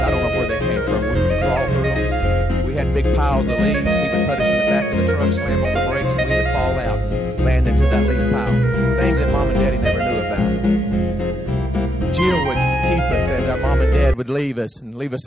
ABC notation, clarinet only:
X:1
M:4/4
L:1/8
Q:"Swing" 1/4=221
K:Fm
V:1 name="Clarinet"
e3 d c B c d | c e f d c e e f- | f2 z6 | z e2 d e3 f |
e3 d c B c d | c e f d c e e f- | f2 z6 | z d2 _c4 B- |
B3 c4 z | e f4 z3 | z8 | z c' b g a3 f |
e d c =B _B =A _A G |]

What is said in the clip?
I don't know where they came from. We would crawl through them. We had big piles of leaves. He would put us in the back of the truck, slam on the brakes, and we would fall out and land into that leaf pile. Things that mom and daddy never knew about. Jill would keep us as our mom and dad would leave us and leave us